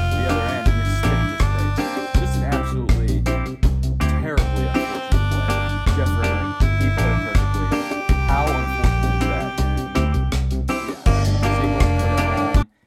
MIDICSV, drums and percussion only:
0, 0, Header, 1, 2, 480
1, 0, Start_track
1, 0, Tempo, 742574
1, 1390, Time_signature, 4, 2, 24, 8
1, 8163, End_track
2, 0, Start_track
2, 0, Title_t, "Drums"
2, 74, Note_on_c, 9, 42, 51
2, 79, Note_on_c, 9, 60, 45
2, 138, Note_off_c, 9, 42, 0
2, 144, Note_off_c, 9, 60, 0
2, 190, Note_on_c, 9, 42, 77
2, 199, Note_on_c, 9, 61, 70
2, 255, Note_off_c, 9, 42, 0
2, 264, Note_off_c, 9, 61, 0
2, 313, Note_on_c, 9, 42, 33
2, 378, Note_off_c, 9, 42, 0
2, 426, Note_on_c, 9, 36, 112
2, 426, Note_on_c, 9, 42, 75
2, 432, Note_on_c, 9, 60, 70
2, 490, Note_off_c, 9, 42, 0
2, 491, Note_off_c, 9, 36, 0
2, 497, Note_off_c, 9, 60, 0
2, 549, Note_on_c, 9, 42, 42
2, 614, Note_off_c, 9, 42, 0
2, 666, Note_on_c, 9, 42, 65
2, 668, Note_on_c, 9, 37, 61
2, 678, Note_on_c, 9, 60, 53
2, 731, Note_off_c, 9, 42, 0
2, 733, Note_off_c, 9, 37, 0
2, 743, Note_off_c, 9, 60, 0
2, 903, Note_on_c, 9, 42, 80
2, 905, Note_on_c, 9, 37, 103
2, 907, Note_on_c, 9, 36, 102
2, 968, Note_off_c, 9, 42, 0
2, 969, Note_off_c, 9, 37, 0
2, 971, Note_off_c, 9, 36, 0
2, 1025, Note_on_c, 9, 42, 44
2, 1090, Note_off_c, 9, 42, 0
2, 1139, Note_on_c, 9, 46, 60
2, 1153, Note_on_c, 9, 61, 82
2, 1204, Note_off_c, 9, 46, 0
2, 1218, Note_off_c, 9, 61, 0
2, 1273, Note_on_c, 9, 60, 70
2, 1338, Note_off_c, 9, 60, 0
2, 1387, Note_on_c, 9, 42, 85
2, 1388, Note_on_c, 9, 36, 110
2, 1397, Note_on_c, 9, 60, 67
2, 1451, Note_off_c, 9, 42, 0
2, 1453, Note_off_c, 9, 36, 0
2, 1462, Note_off_c, 9, 60, 0
2, 1509, Note_on_c, 9, 42, 55
2, 1574, Note_off_c, 9, 42, 0
2, 1629, Note_on_c, 9, 42, 65
2, 1633, Note_on_c, 9, 60, 55
2, 1694, Note_off_c, 9, 42, 0
2, 1698, Note_off_c, 9, 60, 0
2, 1868, Note_on_c, 9, 36, 97
2, 1868, Note_on_c, 9, 42, 85
2, 1870, Note_on_c, 9, 37, 89
2, 1933, Note_off_c, 9, 36, 0
2, 1933, Note_off_c, 9, 42, 0
2, 1934, Note_off_c, 9, 37, 0
2, 1991, Note_on_c, 9, 42, 54
2, 1997, Note_on_c, 9, 60, 45
2, 2056, Note_off_c, 9, 42, 0
2, 2061, Note_off_c, 9, 60, 0
2, 2107, Note_on_c, 9, 42, 77
2, 2118, Note_on_c, 9, 61, 65
2, 2172, Note_off_c, 9, 42, 0
2, 2182, Note_off_c, 9, 61, 0
2, 2235, Note_on_c, 9, 42, 31
2, 2300, Note_off_c, 9, 42, 0
2, 2346, Note_on_c, 9, 36, 107
2, 2349, Note_on_c, 9, 42, 74
2, 2356, Note_on_c, 9, 60, 70
2, 2411, Note_off_c, 9, 36, 0
2, 2413, Note_off_c, 9, 42, 0
2, 2420, Note_off_c, 9, 60, 0
2, 2476, Note_on_c, 9, 42, 46
2, 2541, Note_off_c, 9, 42, 0
2, 2593, Note_on_c, 9, 42, 64
2, 2600, Note_on_c, 9, 60, 59
2, 2658, Note_off_c, 9, 42, 0
2, 2665, Note_off_c, 9, 60, 0
2, 2828, Note_on_c, 9, 36, 111
2, 2829, Note_on_c, 9, 42, 80
2, 2830, Note_on_c, 9, 37, 109
2, 2893, Note_off_c, 9, 36, 0
2, 2893, Note_off_c, 9, 42, 0
2, 2894, Note_off_c, 9, 37, 0
2, 2949, Note_on_c, 9, 42, 45
2, 3014, Note_off_c, 9, 42, 0
2, 3067, Note_on_c, 9, 46, 56
2, 3076, Note_on_c, 9, 61, 79
2, 3132, Note_off_c, 9, 46, 0
2, 3141, Note_off_c, 9, 61, 0
2, 3197, Note_on_c, 9, 42, 31
2, 3199, Note_on_c, 9, 60, 69
2, 3261, Note_off_c, 9, 42, 0
2, 3264, Note_off_c, 9, 60, 0
2, 3307, Note_on_c, 9, 42, 87
2, 3309, Note_on_c, 9, 36, 106
2, 3324, Note_on_c, 9, 60, 60
2, 3372, Note_off_c, 9, 42, 0
2, 3374, Note_off_c, 9, 36, 0
2, 3388, Note_off_c, 9, 60, 0
2, 3436, Note_on_c, 9, 42, 54
2, 3500, Note_off_c, 9, 42, 0
2, 3554, Note_on_c, 9, 42, 68
2, 3559, Note_on_c, 9, 60, 55
2, 3618, Note_off_c, 9, 42, 0
2, 3623, Note_off_c, 9, 60, 0
2, 3679, Note_on_c, 9, 42, 34
2, 3744, Note_off_c, 9, 42, 0
2, 3791, Note_on_c, 9, 36, 102
2, 3795, Note_on_c, 9, 42, 85
2, 3797, Note_on_c, 9, 37, 105
2, 3855, Note_off_c, 9, 36, 0
2, 3860, Note_off_c, 9, 42, 0
2, 3862, Note_off_c, 9, 37, 0
2, 3919, Note_on_c, 9, 42, 56
2, 3920, Note_on_c, 9, 60, 44
2, 3983, Note_off_c, 9, 42, 0
2, 3985, Note_off_c, 9, 60, 0
2, 4034, Note_on_c, 9, 42, 82
2, 4042, Note_on_c, 9, 61, 68
2, 4099, Note_off_c, 9, 42, 0
2, 4106, Note_off_c, 9, 61, 0
2, 4269, Note_on_c, 9, 36, 105
2, 4274, Note_on_c, 9, 42, 75
2, 4276, Note_on_c, 9, 60, 72
2, 4334, Note_off_c, 9, 36, 0
2, 4338, Note_off_c, 9, 42, 0
2, 4341, Note_off_c, 9, 60, 0
2, 4400, Note_on_c, 9, 42, 49
2, 4464, Note_off_c, 9, 42, 0
2, 4515, Note_on_c, 9, 42, 67
2, 4520, Note_on_c, 9, 60, 57
2, 4579, Note_off_c, 9, 42, 0
2, 4585, Note_off_c, 9, 60, 0
2, 4750, Note_on_c, 9, 36, 106
2, 4750, Note_on_c, 9, 42, 85
2, 4751, Note_on_c, 9, 37, 102
2, 4815, Note_off_c, 9, 36, 0
2, 4815, Note_off_c, 9, 42, 0
2, 4816, Note_off_c, 9, 37, 0
2, 4873, Note_on_c, 9, 42, 47
2, 4938, Note_off_c, 9, 42, 0
2, 4987, Note_on_c, 9, 46, 56
2, 4990, Note_on_c, 9, 61, 81
2, 5052, Note_off_c, 9, 46, 0
2, 5054, Note_off_c, 9, 61, 0
2, 5114, Note_on_c, 9, 60, 69
2, 5115, Note_on_c, 9, 42, 33
2, 5179, Note_off_c, 9, 60, 0
2, 5180, Note_off_c, 9, 42, 0
2, 5229, Note_on_c, 9, 42, 86
2, 5231, Note_on_c, 9, 36, 111
2, 5239, Note_on_c, 9, 60, 63
2, 5294, Note_off_c, 9, 42, 0
2, 5296, Note_off_c, 9, 36, 0
2, 5304, Note_off_c, 9, 60, 0
2, 5356, Note_on_c, 9, 36, 74
2, 5356, Note_on_c, 9, 42, 54
2, 5420, Note_off_c, 9, 36, 0
2, 5421, Note_off_c, 9, 42, 0
2, 5475, Note_on_c, 9, 42, 67
2, 5478, Note_on_c, 9, 60, 54
2, 5540, Note_off_c, 9, 42, 0
2, 5542, Note_off_c, 9, 60, 0
2, 5712, Note_on_c, 9, 36, 100
2, 5713, Note_on_c, 9, 42, 85
2, 5715, Note_on_c, 9, 37, 90
2, 5777, Note_off_c, 9, 36, 0
2, 5778, Note_off_c, 9, 42, 0
2, 5779, Note_off_c, 9, 37, 0
2, 5836, Note_on_c, 9, 42, 55
2, 5840, Note_on_c, 9, 60, 46
2, 5901, Note_off_c, 9, 42, 0
2, 5905, Note_off_c, 9, 60, 0
2, 5953, Note_on_c, 9, 42, 76
2, 5959, Note_on_c, 9, 61, 73
2, 6018, Note_off_c, 9, 42, 0
2, 6023, Note_off_c, 9, 61, 0
2, 6079, Note_on_c, 9, 42, 31
2, 6144, Note_off_c, 9, 42, 0
2, 6191, Note_on_c, 9, 42, 76
2, 6194, Note_on_c, 9, 60, 73
2, 6255, Note_off_c, 9, 42, 0
2, 6259, Note_off_c, 9, 60, 0
2, 6318, Note_on_c, 9, 42, 44
2, 6383, Note_off_c, 9, 42, 0
2, 6434, Note_on_c, 9, 42, 70
2, 6436, Note_on_c, 9, 37, 59
2, 6439, Note_on_c, 9, 60, 56
2, 6499, Note_off_c, 9, 42, 0
2, 6501, Note_off_c, 9, 37, 0
2, 6504, Note_off_c, 9, 60, 0
2, 6555, Note_on_c, 9, 42, 32
2, 6620, Note_off_c, 9, 42, 0
2, 6671, Note_on_c, 9, 42, 77
2, 6672, Note_on_c, 9, 37, 98
2, 6735, Note_off_c, 9, 42, 0
2, 6736, Note_off_c, 9, 37, 0
2, 6791, Note_on_c, 9, 42, 44
2, 6856, Note_off_c, 9, 42, 0
2, 6903, Note_on_c, 9, 46, 59
2, 6910, Note_on_c, 9, 61, 85
2, 6968, Note_off_c, 9, 46, 0
2, 6974, Note_off_c, 9, 61, 0
2, 7036, Note_on_c, 9, 60, 66
2, 7101, Note_off_c, 9, 60, 0
2, 7147, Note_on_c, 9, 49, 102
2, 7150, Note_on_c, 9, 36, 123
2, 7164, Note_on_c, 9, 60, 68
2, 7212, Note_off_c, 9, 49, 0
2, 7215, Note_off_c, 9, 36, 0
2, 7228, Note_off_c, 9, 60, 0
2, 7271, Note_on_c, 9, 42, 61
2, 7335, Note_off_c, 9, 42, 0
2, 7390, Note_on_c, 9, 42, 76
2, 7454, Note_off_c, 9, 42, 0
2, 7523, Note_on_c, 9, 60, 72
2, 7588, Note_off_c, 9, 60, 0
2, 7630, Note_on_c, 9, 42, 86
2, 7631, Note_on_c, 9, 36, 108
2, 7631, Note_on_c, 9, 37, 109
2, 7694, Note_off_c, 9, 42, 0
2, 7695, Note_off_c, 9, 36, 0
2, 7696, Note_off_c, 9, 37, 0
2, 7752, Note_on_c, 9, 42, 56
2, 7817, Note_off_c, 9, 42, 0
2, 7870, Note_on_c, 9, 42, 87
2, 7876, Note_on_c, 9, 61, 78
2, 7935, Note_off_c, 9, 42, 0
2, 7941, Note_off_c, 9, 61, 0
2, 7998, Note_on_c, 9, 42, 35
2, 8063, Note_off_c, 9, 42, 0
2, 8109, Note_on_c, 9, 36, 125
2, 8109, Note_on_c, 9, 42, 79
2, 8116, Note_on_c, 9, 60, 76
2, 8163, Note_off_c, 9, 36, 0
2, 8163, Note_off_c, 9, 42, 0
2, 8163, Note_off_c, 9, 60, 0
2, 8163, End_track
0, 0, End_of_file